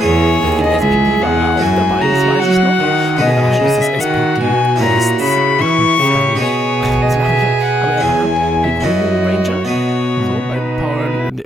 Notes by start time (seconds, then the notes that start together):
0.00 E2 E4 G#4 B4 C#5
0.42 D#2
0.63 D#5
0.81 C#2 E5
1.22 E2 F#5
1.57 F#2 E4 F#4 A#4
1.62 F#2 G#5
2.01 C#3 A#5
2.39 F#3 F#5
2.80 D#3
3.16 B2 D#4 F#4 B4 D#5
3.21 B2 G#4
3.60 C#3
3.81 E5
3.99 D#3 F#4 F#5
4.40 B2 G#5
4.76 E4 G4 C#5
4.80 A#2 F#4 A#5
5.20 C#3 B5
5.59 E3 E4 C#6
5.99 C#3 G4
6.35 D#4 F#4 B4
6.40 B2 G#4 C#5
7.02 D#5
7.21 E5
7.63 F#5
7.97 C#4 E4 G#4
8.02 E2 G#5
8.64 E5
8.81 F#2 C#4 E4 F#4 A#4 D#5
8.85 F#2
9.47 C#5
9.65 B3 D#4 B4 C#5
9.69 B2 F#4
10.54 D#4 B4
11.20 E4